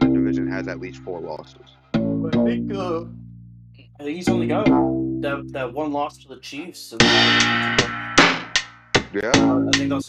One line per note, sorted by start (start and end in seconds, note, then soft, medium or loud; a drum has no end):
0.01 1.90 C2 medium
1.94 2.30 A1 medium
2.33 4.23 A#1 medium
4.27 4.63 A#1 medium
4.66 6.61 C2 medium
6.61 6.98 A1 medium
7.00 9.30 A#1 medium
7.00 kick medium
7.00 closed hi-hat medium
7.00 crash medium
7.40 closed hi-hat soft
7.79 kick medium
7.79 closed hi-hat soft
8.18 snare medium
8.18 closed hi-hat medium
8.56 closed hi-hat soft
8.95 kick medium
8.95 closed hi-hat soft
9.34 10.02 A1 medium
9.34 kick loud
9.34 closed hi-hat medium
9.73 closed hi-hat soft